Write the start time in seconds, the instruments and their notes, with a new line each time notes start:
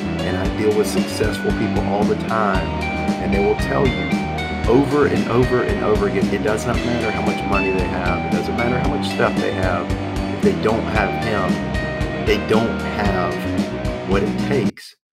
Already playing: distorted electric guitar E3 G3 B3 E4, overdriven electric guitar E3 G3 B3 E4, lead electric guitar E5
0.05 picked electric bass E2
0.16 overdriven electric guitar G3 B3 E4, lead electric guitar D5, ride
0.21 distorted electric guitar E3
0.31 picked electric bass F#2
0.44 overdriven electric guitar G2 D3 G3 B3 D4, picked electric bass G2, kick, ride
0.69 overdriven electric guitar G3 B3 D4, ride
0.84 picked electric bass D2, snare
0.95 overdriven electric guitar G2 D3 G3 B3 D4, lead electric guitar C#5, snare, ride
1.10 picked electric bass G2
1.22 overdriven electric guitar G3 B3 D4, lead electric guitar B4, kick, ride
1.48 overdriven electric guitar G2 D3 G3 B3 D4, picked electric bass G2, kick, ride
1.75 overdriven electric guitar G3 B3 D4, kick, ride
2.00 picked electric bass E2, overdriven electric guitar D3 G3 B3 D4, snare, ride
2.25 picked electric bass G3, overdriven electric guitar G3 B3 D4, ride
2.30 distorted electric guitar G2 D3
2.52 picked electric bass D#2, overdriven electric guitar D#3 G3 A#3 D#4, lead electric guitar A#5, kick, ride
2.79 overdriven electric guitar G3 A#3 D#4, lead electric guitar G5, ride
2.94 picked electric bass D#2, snare
3.04 overdriven electric guitar D#3 G3 A#3 D#4, ride
3.08 snare
3.20 picked electric bass C2
3.29 overdriven electric guitar G3 A#3 D#4, lead electric guitar G5
3.33 kick, ride
3.56 picked electric bass C2, overdriven electric guitar D#3 G3 A#3 D#4, lead electric guitar D#5, kick, ride
3.84 picked electric bass D#2, overdriven electric guitar G3 A#3 D#4, lead electric guitar F5, kick, snare, ride
4.08 overdriven electric guitar D#3 G3 A#3 D#4, lead electric guitar G5, snare, ride
4.23 picked electric bass D#2
4.35 overdriven electric guitar G3 A#3 D#4, lead electric guitar F#5, ride
4.40 distorted electric guitar D#3
4.50 picked electric bass D#2
4.61 picked electric bass B1, overdriven electric guitar B2 D#3 F#3 B3 D#4, kick, ride
4.88 overdriven electric guitar F#3 B3 D#4, ride
5.02 picked electric bass F#2, snare
5.14 overdriven electric guitar B2 D#3 F#3 B3 D#4, lead electric guitar E5, snare, ride
5.29 picked electric bass B1
5.40 overdriven electric guitar F#3 B3 D#4, lead electric guitar D#5, kick, ride
5.66 picked electric bass B1, overdriven electric guitar B2 D#3 F#3 B3 D#4, kick, ride
5.94 picked electric bass B1, overdriven electric guitar F#3 B3 D#4, kick, snare, ride
6.19 picked electric bass C#2, overdriven electric guitar D#3 F#3 B3 D#4, snare, ride
6.44 picked electric bass D#2, overdriven electric guitar F#3 B3 D#4, ride
6.48 distorted electric guitar B2 D#3
6.72 picked electric bass E2, overdriven electric guitar E3 G3 B3 E4, kick, crash
6.77 lead electric guitar E5
6.98 overdriven electric guitar G3 B3 E4, ride
7.04 lead electric guitar G5
7.14 picked electric bass E2, snare
7.25 overdriven electric guitar E3 G3 B3 E4, lead electric guitar G5, snare, ride
7.40 picked electric bass C#2
7.52 overdriven electric guitar G3 B3 E4, lead electric guitar A5, kick, ride
7.79 picked electric bass C#2, overdriven electric guitar E3 G3 B3 E4, kick, ride
8.05 picked electric bass E2, overdriven electric guitar G3 B3 E4, lead electric guitar G5, kick, ride
8.31 overdriven electric guitar E3 G3 B3 E4, snare, ride
8.45 picked electric bass E2
8.57 overdriven electric guitar G3 B3 E4, lead electric guitar G5, ride
8.61 distorted electric guitar E3
8.72 picked electric bass E2
8.82 overdriven electric guitar G2 D3 G3 B3 D4, picked electric bass G2, kick, ride
9.09 overdriven electric guitar G3 B3 D4, lead electric guitar E5, ride
9.25 picked electric bass D2, snare
9.35 overdriven electric guitar G2 D3 G3 B3 D4, lead electric guitar D5, snare, ride
9.52 picked electric bass G2
9.62 overdriven electric guitar G3 B3 D4, kick, ride
9.89 overdriven electric guitar G2 D3 G3 B3 D4, picked electric bass G2, kick, ride
10.16 overdriven electric guitar G3 B3 D4, kick, ride
10.41 picked electric bass E2, overdriven electric guitar D3 G3 B3 D4, snare, ride
10.67 picked electric bass E2, distorted electric guitar D3, overdriven electric guitar G3 B3 D4, ride
10.71 distorted electric guitar G2
10.93 picked electric bass D#2, overdriven electric guitar D#3 G3 A#3 D#4, lead electric guitar G5, kick, ride
11.19 overdriven electric guitar G3 A#3 D#4, lead electric guitar D#5, ride
11.34 picked electric bass D#2, snare
11.45 overdriven electric guitar D#3 G3 A#3 D#4, snare, ride
11.61 picked electric bass C2
11.72 overdriven electric guitar G3 A#3 D#4, lead electric guitar D#5, kick, ride
11.97 picked electric bass C2, overdriven electric guitar D#3 G3 A#3 D#4, kick, ride
12.25 picked electric bass D#2, overdriven electric guitar G3 A#3 D#4, lead electric guitar C5, kick, ride
12.51 overdriven electric guitar D#3 G3 A#3 D#4, lead electric guitar A#4, snare, ride
12.65 picked electric bass D#2
12.78 distorted electric guitar D#3, overdriven electric guitar G3 A#3 D#4, ride
12.91 picked electric bass D#2
13.03 picked electric bass B1, overdriven electric guitar B2 F#3 B3 D#4, lead electric guitar D#5, kick, ride
13.30 overdriven electric guitar F#3 B3 D#4, ride
13.44 picked electric bass F#2, snare
13.56 overdriven electric guitar B2 F#3 B3 D#4, snare, ride
13.71 picked electric bass B1
13.82 overdriven electric guitar F#3 B3 D#4, kick, ride
14.09 picked electric bass B1, overdriven electric guitar B2 F#3 B3 D#4, kick, snare
14.25 snare
14.38 overdriven electric guitar F#3 B3 D#4, snare
14.51 snare
14.63 picked electric bass A1, overdriven electric guitar B2 F#3 B3 D#4, snare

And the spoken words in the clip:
and i deal with successful people all the time and they will tell you over and over and over again it does not matter how much money they have it doesn't matter how much stuff they have if they don't have him they don't have what it takes